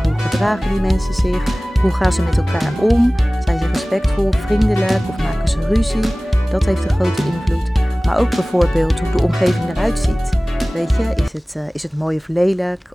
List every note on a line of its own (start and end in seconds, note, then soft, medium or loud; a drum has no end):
0.00 0.10 F#4 medium
0.00 0.10 G4 medium
0.00 0.10 B4 medium
0.05 0.28 A2 loud
0.05 0.46 F#5 loud
0.05 kick medium
0.05 closed hi-hat medium
0.18 0.37 G3 loud
0.18 0.53 C#4 medium
0.18 0.37 F#4 loud
0.18 0.53 F#4 medium
0.18 0.53 G4 medium
0.18 0.37 B4 loud
0.18 0.53 B4 medium
0.18 closed hi-hat medium
0.33 0.45 A2 medium
0.33 snare loud
0.33 clap loud
0.33 high conga medium
0.46 0.63 E5 loud
0.46 closed hi-hat medium
0.46 high conga medium
0.62 0.74 E1 loud
0.62 1.19 D4 medium
0.62 1.19 F#4 medium
0.62 1.19 G#4 medium
0.62 1.19 C#5 loud
0.62 0.92 G#5 loud
0.62 open hi-hat medium
0.76 0.88 D#1 medium
0.76 closed hi-hat medium
0.89 1.14 E1 loud
0.89 2.26 B5 loud
0.89 kick loud
0.89 closed hi-hat loud
0.89 muted conga soft
1.05 closed hi-hat medium
1.18 1.55 E1 loud
1.18 kick medium
1.18 closed hi-hat medium
1.18 muted conga medium
1.33 1.88 D4 medium
1.33 1.88 F#4 medium
1.33 1.88 G#4 medium
1.33 1.88 C#5 medium
1.33 closed hi-hat medium
1.47 snare loud
1.47 clap medium
1.47 high conga medium
1.62 closed hi-hat medium
1.76 2.00 B1 medium
1.76 1.88 G#3 medium
1.76 1.88 F#4 medium
1.76 1.88 B4 medium
1.76 kick loud
1.76 closed hi-hat medium
1.76 low conga medium
1.90 closed hi-hat medium
2.04 2.28 D2 loud
2.04 2.39 E4 medium
2.04 2.39 F#4 medium
2.04 2.39 A4 medium
2.04 2.39 B4 loud
2.04 kick loud
2.04 closed hi-hat medium
2.04 muted conga medium
2.04 low conga medium
2.19 2.31 F#3 medium
2.19 2.31 E4 medium
2.19 2.31 B4 medium
2.19 closed hi-hat medium
2.27 2.34 F#5 medium
2.33 2.57 F#2 loud
2.33 3.20 G5 loud
2.33 kick loud
2.33 closed hi-hat medium
2.33 low conga medium
2.47 2.82 F#3 medium
2.47 2.84 F#3 loud
2.47 2.81 E4 medium
2.47 2.84 E4 loud
2.47 2.82 A4 medium
2.47 2.84 B4 loud
2.47 2.82 B4 medium
2.47 closed hi-hat medium
2.61 2.73 D3 loud
2.61 snare loud
2.61 clap medium
2.61 high conga medium
2.76 closed hi-hat medium
2.76 high conga medium
2.90 3.02 D2 loud
2.90 kick loud
2.90 open hi-hat medium
3.04 3.16 A#1 loud
3.04 closed hi-hat medium
3.18 3.43 B1 loud
3.18 3.39 D4 medium
3.18 3.39 F#4 medium
3.18 3.39 A4 medium
3.18 3.40 C#5 medium
3.18 3.47 F#5 loud
3.18 kick loud
3.18 closed hi-hat medium
3.18 muted conga soft
3.33 closed hi-hat medium
3.47 3.74 F#5 loud
3.47 kick medium
3.47 closed hi-hat medium
3.47 muted conga medium
3.61 3.73 B1 loud
3.61 4.17 D4 medium
3.61 4.17 F#4 medium
3.61 4.17 A4 medium
3.61 4.17 D5 medium
3.61 closed hi-hat medium
3.76 4.29 D5 loud
3.76 snare loud
3.76 clap medium
3.76 high conga medium
3.90 closed hi-hat medium
4.04 4.28 F#1 loud
4.04 4.17 F#3 medium
4.04 4.17 D4 medium
4.04 4.17 A4 medium
4.04 kick loud
4.04 closed hi-hat medium
4.19 closed hi-hat medium
4.33 4.45 A1 loud
4.33 4.67 C#4 medium
4.33 4.67 F#4 medium
4.33 4.68 G4 medium
4.33 4.68 B4 medium
4.33 5.15 F#5 loud
4.33 kick loud
4.33 closed hi-hat medium
4.33 muted conga medium
4.47 4.59 A1 medium
4.47 4.60 G3 medium
4.47 4.60 F#4 medium
4.47 4.59 B4 medium
4.47 closed hi-hat medium
4.61 4.85 A2 loud
4.61 kick loud
4.61 closed hi-hat medium
4.76 4.94 G3 loud
4.76 5.10 C#4 medium
4.76 5.10 F#4 medium
4.76 4.94 F#4 loud
4.76 5.10 G4 medium
4.76 4.94 B4 loud
4.76 5.11 B4 medium
4.76 closed hi-hat medium
4.90 5.02 A2 medium
4.90 snare loud
4.90 clap loud
4.90 high conga medium
5.04 closed hi-hat medium
5.04 high conga medium
5.18 5.30 E1 loud
5.18 5.76 D4 medium
5.18 5.76 F#4 medium
5.18 5.76 G#4 medium
5.18 5.76 C#5 medium
5.18 5.45 E5 medium
5.18 open hi-hat medium
5.32 5.45 D#1 medium
5.32 closed hi-hat medium
5.47 5.71 E1 loud
5.47 5.86 D5 loud
5.47 kick loud
5.47 closed hi-hat medium
5.47 muted conga soft
5.62 closed hi-hat medium
5.76 6.12 E1 medium
5.76 kick medium
5.76 closed hi-hat medium
5.76 muted conga medium
5.86 6.45 D4 medium
5.86 6.45 F#4 medium
5.86 6.01 C#5 loud
5.90 6.45 G#4 medium
5.90 6.45 D5 medium
5.90 closed hi-hat medium
6.04 6.92 D5 loud
6.04 snare loud
6.04 clap medium
6.04 high conga medium
6.19 closed hi-hat medium
6.33 6.57 B1 medium
6.33 6.45 G#3 medium
6.33 6.45 F#4 medium
6.33 6.45 B4 medium
6.33 kick loud
6.33 closed hi-hat medium
6.47 closed hi-hat medium
6.61 6.85 D2 loud
6.61 6.96 E4 medium
6.61 6.96 F#4 medium
6.61 6.96 A4 medium
6.61 6.96 B4 medium
6.61 kick loud
6.61 closed hi-hat medium
6.61 muted conga medium
6.61 low conga medium
6.76 6.88 F#3 medium
6.76 6.88 E4 medium
6.76 6.88 B4 loud
6.76 closed hi-hat medium
6.90 7.14 F#2 loud
6.90 7.78 A5 loud
6.90 kick medium
6.90 closed hi-hat medium
7.04 7.22 F#3 loud
7.04 7.22 E4 loud
7.04 7.39 E4 medium
7.04 7.39 F#4 medium
7.04 7.39 A4 medium
7.04 7.22 B4 loud
7.04 7.39 B4 medium
7.04 closed hi-hat medium
7.18 7.30 D3 loud
7.18 snare loud
7.18 clap loud
7.18 high conga medium
7.33 closed hi-hat medium
7.33 high conga medium
7.47 7.59 D2 medium
7.47 kick loud
7.47 open hi-hat medium
7.61 7.73 A#1 loud
7.61 closed hi-hat medium
7.76 8.00 B1 loud
7.76 7.96 D4 medium
7.76 7.97 F#4 medium
7.76 7.97 A4 medium
7.76 7.97 C#5 medium
7.76 8.04 F#5 loud
7.76 kick loud
7.76 closed hi-hat medium
7.76 muted conga soft
7.90 closed hi-hat medium
8.04 8.58 F#5 loud
8.04 kick medium
8.04 closed hi-hat medium
8.04 muted conga medium
8.18 8.30 B1 loud
8.18 8.74 D4 medium
8.18 8.74 F#4 medium
8.18 8.74 A4 medium
8.18 8.74 C#5 medium
8.18 closed hi-hat medium
8.33 snare loud
8.33 clap loud
8.33 high conga medium
8.48 closed hi-hat medium
8.61 8.85 F#1 loud
8.61 8.74 A3 medium
8.61 8.74 F#4 medium
8.61 8.74 C#5 loud
8.61 8.92 A5 loud
8.61 kick loud
8.61 closed hi-hat medium
8.76 closed hi-hat medium
8.90 9.02 A1 loud
8.90 9.24 C#4 medium
8.90 9.24 F#4 medium
8.90 9.24 G4 medium
8.90 9.25 B4 medium
8.90 9.21 F#5 loud
8.90 kick loud
8.90 closed hi-hat medium
8.90 muted conga medium
9.04 9.16 A1 loud
9.04 9.16 G3 medium
9.04 9.16 F#4 medium
9.04 9.16 C#5 medium
9.04 closed hi-hat medium
9.19 9.43 A2 loud
9.19 9.47 E5 loud
9.19 kick loud
9.19 closed hi-hat medium
9.33 9.51 G3 loud
9.33 9.67 C#4 medium
9.33 9.67 F#4 medium
9.33 9.51 F#4 loud
9.33 9.68 G4 medium
9.33 9.68 B4 medium
9.33 9.51 C#5 loud
9.33 closed hi-hat medium
9.47 9.59 A2 medium
9.47 9.74 F#5 medium
9.47 snare loud
9.47 clap loud
9.47 high conga medium
9.61 closed hi-hat medium
9.61 high conga medium
9.75 9.88 E1 loud
9.75 10.33 D4 medium
9.75 10.33 F#4 medium
9.75 10.33 G#4 medium
9.75 10.33 C#5 medium
9.75 10.07 D5 medium
9.75 open hi-hat medium
9.90 10.02 D#1 loud
9.90 closed hi-hat medium
10.04 10.28 E1 loud
10.04 10.35 F#5 loud
10.04 kick loud
10.04 closed hi-hat medium
10.04 muted conga soft
10.19 closed hi-hat medium
10.33 10.69 E1 loud
10.33 10.90 E5 loud
10.33 kick medium
10.33 closed hi-hat medium
10.33 muted conga medium
10.47 11.02 D4 medium
10.47 11.02 F#4 medium
10.47 11.03 G#4 medium
10.47 11.03 C#5 medium
10.47 closed hi-hat medium
10.61 snare loud
10.61 clap medium
10.61 high conga medium
10.76 closed hi-hat medium
10.90 11.14 B1 medium
10.90 11.02 G#3 medium
10.90 11.02 F#4 medium
10.90 11.02 B4 medium
10.90 11.17 E5 medium
10.90 kick loud
10.90 closed hi-hat medium
11.04 closed hi-hat medium
11.18 11.28 D2 loud
11.18 11.28 E4 medium
11.18 11.28 F#4 medium
11.18 11.28 A4 medium
11.18 11.28 B4 medium
11.18 11.28 D5 medium
11.18 kick loud
11.18 closed hi-hat medium
11.18 muted conga medium
11.18 low conga medium